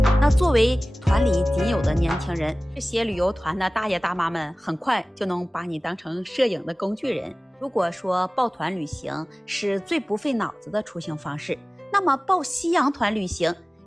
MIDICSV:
0, 0, Header, 1, 4, 480
1, 0, Start_track
1, 0, Tempo, 512821
1, 998, Time_signature, 4, 2, 24, 8
1, 11088, End_track
2, 0, Start_track
2, 0, Title_t, "Harp"
2, 0, Program_c, 0, 46
2, 0, Note_on_c, 0, 44, 79
2, 0, Note_on_c, 0, 51, 80
2, 0, Note_on_c, 0, 60, 57
2, 0, Note_on_c, 0, 63, 63
2, 0, Note_on_c, 0, 66, 61
2, 0, Note_on_c, 0, 68, 66
2, 1000, Note_on_c, 0, 49, 84
2, 1005, Note_off_c, 0, 68, 0
2, 1009, Note_on_c, 0, 68, 69
2, 1044, Note_off_c, 0, 44, 0
2, 1056, Note_off_c, 0, 60, 0
2, 1475, Note_on_c, 0, 59, 57
2, 1483, Note_on_c, 0, 65, 57
2, 1485, Note_off_c, 0, 68, 0
2, 1488, Note_on_c, 0, 68, 63
2, 1539, Note_off_c, 0, 66, 0
2, 1952, Note_off_c, 0, 63, 0
2, 2912, Note_off_c, 0, 49, 0
2, 2921, Note_on_c, 0, 49, 77
2, 2929, Note_on_c, 0, 70, 68
2, 2985, Note_off_c, 0, 59, 0
2, 3367, Note_off_c, 0, 51, 0
2, 3403, Note_on_c, 0, 61, 53
2, 3406, Note_off_c, 0, 65, 0
2, 3410, Note_on_c, 0, 65, 53
2, 3412, Note_off_c, 0, 70, 0
2, 3416, Note_on_c, 0, 70, 57
2, 3617, Note_off_c, 0, 68, 0
2, 6791, Note_off_c, 0, 70, 0
2, 7424, Note_off_c, 0, 65, 0
2, 8014, Note_off_c, 0, 61, 0
2, 9127, Note_off_c, 0, 49, 0
2, 11088, End_track
3, 0, Start_track
3, 0, Title_t, "Upright bass"
3, 0, Program_c, 1, 32
3, 0, Note_on_c, 1, 32, 95
3, 237, Note_off_c, 1, 32, 0
3, 278, Note_on_c, 1, 36, 78
3, 716, Note_off_c, 1, 36, 0
3, 1005, Note_on_c, 1, 37, 82
3, 1679, Note_off_c, 1, 37, 0
3, 1723, Note_on_c, 1, 37, 87
3, 2878, Note_off_c, 1, 37, 0
3, 2921, Note_on_c, 1, 37, 88
3, 3597, Note_off_c, 1, 37, 0
3, 3637, Note_on_c, 1, 37, 91
3, 3879, Note_off_c, 1, 37, 0
3, 3884, Note_on_c, 1, 32, 70
3, 4068, Note_off_c, 1, 32, 0
3, 4122, Note_on_c, 1, 32, 72
3, 4558, Note_off_c, 1, 32, 0
3, 11088, End_track
4, 0, Start_track
4, 0, Title_t, "Drums"
4, 50, Note_on_c, 9, 39, 74
4, 51, Note_on_c, 9, 82, 33
4, 144, Note_off_c, 9, 39, 0
4, 145, Note_off_c, 9, 82, 0
4, 279, Note_on_c, 9, 36, 60
4, 287, Note_on_c, 9, 82, 75
4, 372, Note_off_c, 9, 36, 0
4, 380, Note_off_c, 9, 82, 0
4, 407, Note_on_c, 9, 82, 44
4, 500, Note_off_c, 9, 82, 0
4, 526, Note_on_c, 9, 82, 32
4, 620, Note_off_c, 9, 82, 0
4, 766, Note_on_c, 9, 82, 65
4, 859, Note_off_c, 9, 82, 0
4, 884, Note_on_c, 9, 82, 40
4, 978, Note_off_c, 9, 82, 0
4, 1000, Note_on_c, 9, 36, 119
4, 1004, Note_on_c, 9, 82, 33
4, 1094, Note_off_c, 9, 36, 0
4, 1098, Note_off_c, 9, 82, 0
4, 1247, Note_on_c, 9, 82, 77
4, 1341, Note_off_c, 9, 82, 0
4, 1365, Note_on_c, 9, 82, 42
4, 1459, Note_off_c, 9, 82, 0
4, 1483, Note_on_c, 9, 82, 32
4, 1576, Note_off_c, 9, 82, 0
4, 1721, Note_on_c, 9, 36, 103
4, 1722, Note_on_c, 9, 82, 76
4, 1814, Note_off_c, 9, 36, 0
4, 1816, Note_off_c, 9, 82, 0
4, 1841, Note_on_c, 9, 36, 106
4, 1842, Note_on_c, 9, 82, 40
4, 1934, Note_off_c, 9, 36, 0
4, 1935, Note_off_c, 9, 82, 0
4, 1963, Note_on_c, 9, 39, 76
4, 1964, Note_on_c, 9, 82, 29
4, 2057, Note_off_c, 9, 39, 0
4, 2058, Note_off_c, 9, 82, 0
4, 2205, Note_on_c, 9, 82, 76
4, 2299, Note_off_c, 9, 82, 0
4, 2325, Note_on_c, 9, 82, 41
4, 2419, Note_off_c, 9, 82, 0
4, 2443, Note_on_c, 9, 82, 29
4, 2537, Note_off_c, 9, 82, 0
4, 2683, Note_on_c, 9, 82, 68
4, 2777, Note_off_c, 9, 82, 0
4, 2807, Note_on_c, 9, 82, 37
4, 2900, Note_off_c, 9, 82, 0
4, 2919, Note_on_c, 9, 36, 107
4, 2924, Note_on_c, 9, 82, 28
4, 3013, Note_off_c, 9, 36, 0
4, 3018, Note_off_c, 9, 82, 0
4, 3163, Note_on_c, 9, 82, 72
4, 3257, Note_off_c, 9, 82, 0
4, 3280, Note_on_c, 9, 36, 93
4, 3281, Note_on_c, 9, 82, 38
4, 3373, Note_off_c, 9, 36, 0
4, 3375, Note_off_c, 9, 82, 0
4, 3405, Note_on_c, 9, 82, 29
4, 3499, Note_off_c, 9, 82, 0
4, 3640, Note_on_c, 9, 36, 97
4, 3640, Note_on_c, 9, 82, 65
4, 3734, Note_off_c, 9, 36, 0
4, 3734, Note_off_c, 9, 82, 0
4, 3763, Note_on_c, 9, 82, 40
4, 3856, Note_off_c, 9, 82, 0
4, 3881, Note_on_c, 9, 39, 69
4, 3882, Note_on_c, 9, 82, 31
4, 3974, Note_off_c, 9, 39, 0
4, 3976, Note_off_c, 9, 82, 0
4, 4119, Note_on_c, 9, 36, 56
4, 4120, Note_on_c, 9, 82, 67
4, 4212, Note_off_c, 9, 36, 0
4, 4214, Note_off_c, 9, 82, 0
4, 4240, Note_on_c, 9, 82, 39
4, 4333, Note_off_c, 9, 82, 0
4, 4359, Note_on_c, 9, 82, 29
4, 4452, Note_off_c, 9, 82, 0
4, 4599, Note_on_c, 9, 82, 65
4, 4693, Note_off_c, 9, 82, 0
4, 4721, Note_on_c, 9, 82, 40
4, 4815, Note_off_c, 9, 82, 0
4, 11088, End_track
0, 0, End_of_file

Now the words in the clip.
那作为团里仅有的年轻人，这些旅游团的大爷大妈们很快就能把你当成摄影的工具人。如果说抱团旅行是最不费脑子的出行方式，那么报夕阳团旅行